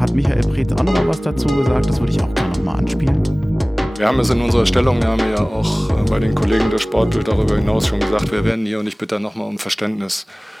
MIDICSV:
0, 0, Header, 1, 5, 480
1, 0, Start_track
1, 0, Tempo, 352941
1, 339, Time_signature, 4, 2, 24, 8
1, 11599, End_track
2, 0, Start_track
2, 0, Title_t, "Digital synth lead"
2, 0, Program_c, 0, 84
2, 1184, Note_on_c, 0, 68, 95
2, 1470, Note_off_c, 0, 68, 0
2, 2023, Note_on_c, 0, 68, 99
2, 2696, Note_off_c, 0, 68, 0
2, 8866, Note_on_c, 0, 68, 98
2, 9151, Note_off_c, 0, 68, 0
2, 11599, End_track
3, 0, Start_track
3, 0, Title_t, "Analog synth pad"
3, 0, Program_c, 1, 89
3, 0, Note_on_c, 1, 56, 82
3, 0, Note_on_c, 1, 63, 76
3, 0, Note_on_c, 1, 70, 88
3, 6044, Note_off_c, 1, 56, 0
3, 6044, Note_off_c, 1, 70, 0
3, 6045, Note_off_c, 1, 63, 0
3, 6102, Note_on_c, 1, 66, 73
3, 6102, Note_on_c, 1, 70, 90
3, 6103, Note_on_c, 1, 61, 83
3, 11599, Note_off_c, 1, 61, 0
3, 11599, Note_off_c, 1, 66, 0
3, 11599, Note_off_c, 1, 70, 0
3, 11599, End_track
4, 0, Start_track
4, 0, Title_t, "Wobble bass"
4, 0, Program_c, 2, 39
4, 0, Note_on_c, 2, 34, 104
4, 324, Note_off_c, 2, 34, 0
4, 339, Note_on_c, 2, 32, 101
4, 1044, Note_off_c, 2, 32, 0
4, 1299, Note_on_c, 2, 30, 82
4, 1416, Note_off_c, 2, 30, 0
4, 1781, Note_on_c, 2, 35, 91
4, 2020, Note_on_c, 2, 30, 80
4, 2041, Note_off_c, 2, 35, 0
4, 2136, Note_off_c, 2, 30, 0
4, 2260, Note_on_c, 2, 32, 103
4, 2965, Note_off_c, 2, 32, 0
4, 3459, Note_on_c, 2, 32, 106
4, 3576, Note_off_c, 2, 32, 0
4, 3699, Note_on_c, 2, 34, 102
4, 4164, Note_off_c, 2, 34, 0
4, 4179, Note_on_c, 2, 32, 102
4, 4884, Note_off_c, 2, 32, 0
4, 5140, Note_on_c, 2, 30, 83
4, 5256, Note_off_c, 2, 30, 0
4, 5620, Note_on_c, 2, 35, 90
4, 5861, Note_on_c, 2, 30, 80
4, 5881, Note_off_c, 2, 35, 0
4, 5977, Note_off_c, 2, 30, 0
4, 6100, Note_on_c, 2, 30, 99
4, 6805, Note_off_c, 2, 30, 0
4, 7301, Note_on_c, 2, 30, 107
4, 7417, Note_off_c, 2, 30, 0
4, 7540, Note_on_c, 2, 32, 102
4, 8005, Note_off_c, 2, 32, 0
4, 8018, Note_on_c, 2, 30, 100
4, 8724, Note_off_c, 2, 30, 0
4, 8978, Note_on_c, 2, 28, 83
4, 9095, Note_off_c, 2, 28, 0
4, 9458, Note_on_c, 2, 34, 89
4, 9698, Note_on_c, 2, 28, 79
4, 9718, Note_off_c, 2, 34, 0
4, 9815, Note_off_c, 2, 28, 0
4, 9937, Note_on_c, 2, 30, 105
4, 10644, Note_off_c, 2, 30, 0
4, 11138, Note_on_c, 2, 30, 107
4, 11255, Note_off_c, 2, 30, 0
4, 11378, Note_on_c, 2, 32, 106
4, 11599, Note_off_c, 2, 32, 0
4, 11599, End_track
5, 0, Start_track
5, 0, Title_t, "Drums"
5, 100, Note_on_c, 9, 42, 69
5, 236, Note_off_c, 9, 42, 0
5, 339, Note_on_c, 9, 36, 125
5, 467, Note_on_c, 9, 45, 56
5, 475, Note_off_c, 9, 36, 0
5, 578, Note_on_c, 9, 42, 86
5, 603, Note_off_c, 9, 45, 0
5, 714, Note_off_c, 9, 42, 0
5, 818, Note_on_c, 9, 45, 53
5, 954, Note_off_c, 9, 45, 0
5, 1058, Note_on_c, 9, 36, 114
5, 1058, Note_on_c, 9, 42, 70
5, 1194, Note_off_c, 9, 36, 0
5, 1194, Note_off_c, 9, 42, 0
5, 1296, Note_on_c, 9, 38, 126
5, 1432, Note_off_c, 9, 38, 0
5, 1538, Note_on_c, 9, 42, 87
5, 1674, Note_off_c, 9, 42, 0
5, 2018, Note_on_c, 9, 42, 73
5, 2154, Note_off_c, 9, 42, 0
5, 2259, Note_on_c, 9, 36, 127
5, 2385, Note_on_c, 9, 45, 53
5, 2395, Note_off_c, 9, 36, 0
5, 2497, Note_on_c, 9, 42, 83
5, 2521, Note_off_c, 9, 45, 0
5, 2626, Note_on_c, 9, 36, 65
5, 2633, Note_off_c, 9, 42, 0
5, 2737, Note_on_c, 9, 45, 50
5, 2762, Note_off_c, 9, 36, 0
5, 2873, Note_off_c, 9, 45, 0
5, 2977, Note_on_c, 9, 42, 68
5, 2979, Note_on_c, 9, 36, 115
5, 3113, Note_off_c, 9, 42, 0
5, 3115, Note_off_c, 9, 36, 0
5, 3218, Note_on_c, 9, 38, 127
5, 3354, Note_off_c, 9, 38, 0
5, 3459, Note_on_c, 9, 42, 84
5, 3595, Note_off_c, 9, 42, 0
5, 3939, Note_on_c, 9, 42, 72
5, 4075, Note_off_c, 9, 42, 0
5, 4179, Note_on_c, 9, 36, 127
5, 4307, Note_on_c, 9, 45, 51
5, 4315, Note_off_c, 9, 36, 0
5, 4419, Note_on_c, 9, 42, 79
5, 4443, Note_off_c, 9, 45, 0
5, 4555, Note_off_c, 9, 42, 0
5, 4660, Note_on_c, 9, 45, 49
5, 4796, Note_off_c, 9, 45, 0
5, 4899, Note_on_c, 9, 36, 111
5, 4900, Note_on_c, 9, 42, 68
5, 5035, Note_off_c, 9, 36, 0
5, 5036, Note_off_c, 9, 42, 0
5, 5140, Note_on_c, 9, 38, 127
5, 5276, Note_off_c, 9, 38, 0
5, 5379, Note_on_c, 9, 42, 78
5, 5515, Note_off_c, 9, 42, 0
5, 5859, Note_on_c, 9, 36, 63
5, 5861, Note_on_c, 9, 42, 65
5, 5995, Note_off_c, 9, 36, 0
5, 5997, Note_off_c, 9, 42, 0
5, 6099, Note_on_c, 9, 36, 127
5, 6228, Note_on_c, 9, 45, 52
5, 6235, Note_off_c, 9, 36, 0
5, 6341, Note_on_c, 9, 42, 77
5, 6364, Note_off_c, 9, 45, 0
5, 6466, Note_on_c, 9, 36, 61
5, 6477, Note_off_c, 9, 42, 0
5, 6579, Note_on_c, 9, 45, 49
5, 6602, Note_off_c, 9, 36, 0
5, 6715, Note_off_c, 9, 45, 0
5, 6818, Note_on_c, 9, 36, 110
5, 6820, Note_on_c, 9, 42, 65
5, 6954, Note_off_c, 9, 36, 0
5, 6956, Note_off_c, 9, 42, 0
5, 7058, Note_on_c, 9, 38, 124
5, 7194, Note_off_c, 9, 38, 0
5, 7298, Note_on_c, 9, 42, 77
5, 7434, Note_off_c, 9, 42, 0
5, 7779, Note_on_c, 9, 42, 65
5, 7915, Note_off_c, 9, 42, 0
5, 8018, Note_on_c, 9, 36, 123
5, 8145, Note_on_c, 9, 45, 55
5, 8154, Note_off_c, 9, 36, 0
5, 8257, Note_on_c, 9, 42, 76
5, 8281, Note_off_c, 9, 45, 0
5, 8393, Note_off_c, 9, 42, 0
5, 8496, Note_on_c, 9, 45, 50
5, 8632, Note_off_c, 9, 45, 0
5, 8737, Note_on_c, 9, 36, 105
5, 8737, Note_on_c, 9, 42, 63
5, 8873, Note_off_c, 9, 36, 0
5, 8873, Note_off_c, 9, 42, 0
5, 8977, Note_on_c, 9, 38, 125
5, 9113, Note_off_c, 9, 38, 0
5, 9217, Note_on_c, 9, 42, 77
5, 9353, Note_off_c, 9, 42, 0
5, 9697, Note_on_c, 9, 42, 64
5, 9833, Note_off_c, 9, 42, 0
5, 9937, Note_on_c, 9, 36, 120
5, 10064, Note_on_c, 9, 45, 55
5, 10073, Note_off_c, 9, 36, 0
5, 10177, Note_on_c, 9, 42, 80
5, 10200, Note_off_c, 9, 45, 0
5, 10304, Note_on_c, 9, 36, 57
5, 10313, Note_off_c, 9, 42, 0
5, 10416, Note_on_c, 9, 45, 52
5, 10440, Note_off_c, 9, 36, 0
5, 10552, Note_off_c, 9, 45, 0
5, 10656, Note_on_c, 9, 42, 64
5, 10658, Note_on_c, 9, 36, 103
5, 10792, Note_off_c, 9, 42, 0
5, 10794, Note_off_c, 9, 36, 0
5, 10897, Note_on_c, 9, 38, 117
5, 11033, Note_off_c, 9, 38, 0
5, 11138, Note_on_c, 9, 42, 80
5, 11274, Note_off_c, 9, 42, 0
5, 11599, End_track
0, 0, End_of_file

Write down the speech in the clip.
hat Michael Preetz auch nochmal was dazu gesagt. Das würde ich auch gerne nochmal anspielen. Wir haben es in unserer Stellungnahme ja auch äh, bei den Kollegen der Sportbild darüber hinaus schon gesagt, wir werden hier und ich bitte nochmal um Verständnis